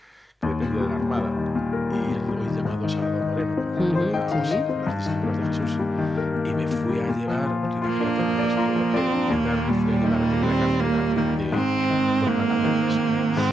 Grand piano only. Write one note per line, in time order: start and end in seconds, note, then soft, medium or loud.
0.43 2.62 D#2 soft
0.62 0.99 A#2 soft
0.80 1.16 G3 soft
1.00 1.54 A#2 soft
1.18 1.90 G3 soft
1.37 2.45 D#3 soft
1.55 2.07 A#2 soft
1.73 2.63 A#4 soft
1.92 2.27 G3 soft
2.09 2.63 A#2 soft
2.29 2.65 G3 soft
2.47 2.65 D#3 soft
2.65 4.83 G#2 soft
2.83 3.19 D#3 soft
3.02 3.37 D#4 soft
3.20 3.75 D#3 soft
3.38 4.12 D#4 soft
3.57 4.68 C4 soft
3.77 4.30 D#3 soft
3.95 4.84 C5 soft
4.13 4.50 D#4 soft
4.13 4.31 G5 soft
4.31 4.85 D#3 soft
4.31 4.49 F5 medium
4.51 4.86 D#4 soft
4.51 4.85 D#5 medium
4.69 4.87 C4 soft
4.87 7.04 G2 medium
5.06 5.40 D#3 soft
5.23 5.59 A#3 soft
5.41 5.97 D#3 soft
5.61 6.33 A#3 soft
5.79 6.88 G3 soft
5.98 6.51 D#3 medium
6.17 7.06 A#4 soft
6.34 6.70 A#3 soft
6.53 7.06 D#3 soft
6.71 7.07 A#3 soft
6.89 7.07 G3 soft
7.08 9.27 A#2 medium
7.27 7.61 F3 soft
7.46 7.80 F4 soft
7.63 8.17 F3 soft
7.82 8.56 F4 soft
8.00 9.11 D4 soft
8.18 8.74 F3 medium
8.39 8.92 D5 soft
8.57 8.92 F4 soft
8.57 8.92 A#5 medium
8.75 9.29 F3 soft
8.94 9.30 F4 soft
8.94 9.28 D5 medium
9.12 9.30 D4 soft
9.30 11.49 D#2 soft
9.68 11.12 A#2 soft
10.04 11.15 D#3 soft
10.42 11.50 G3 soft
11.16 11.52 D#3 medium
11.52 12.25 G#2 medium
11.90 12.63 D#3 soft
12.26 13.36 G#2 soft
12.64 13.51 D#3 soft
13.37 13.51 G#2 medium